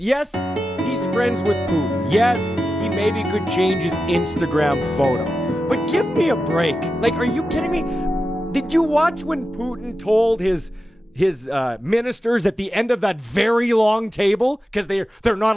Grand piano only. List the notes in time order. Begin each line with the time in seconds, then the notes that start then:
0.34 F#2
0.56 F#2
0.79 C#3
1.01 F#3
1.23 F#2
1.46 F#2
1.67 F#2
1.89 C#3
2.12 F#2
2.35 F#2
2.57 C#3
2.80 F#3
3.02 F#2
3.24 F#2
3.47 F#2
3.70 C#3
3.91 E2
4.14 E2
4.36 D3
4.59 G#3
4.81 E2
5.04 E2
5.26 E2
5.49 D3
5.70 E2
5.93 E2
6.16 D3
6.39 G#3
6.60 E2
6.83 E2
7.06 E2
7.28 D3
7.44 E3
7.48 F#3 A3
7.56 C#4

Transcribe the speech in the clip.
Yes, he's friends with Putin. Yes, he maybe could change his Instagram photo. But give me a break. Like are you kidding me? Did you watch when Putin told his his uh, ministers at the end of that very long table because they they're not